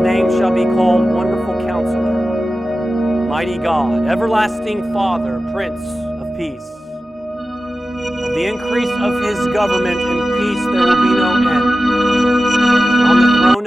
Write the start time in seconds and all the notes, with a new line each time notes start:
Already playing: G#1 D#2 G#2 A#3 F#4 C#5 D#5
6.55 G#1 D#2 G#3 B3
7.81 D#4
9.17 B4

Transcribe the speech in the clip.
name shall be called Wonderful Counselor, Mighty God, Everlasting Father, Prince of Peace. Of the increase of his government and peace there will be no end. And on the throne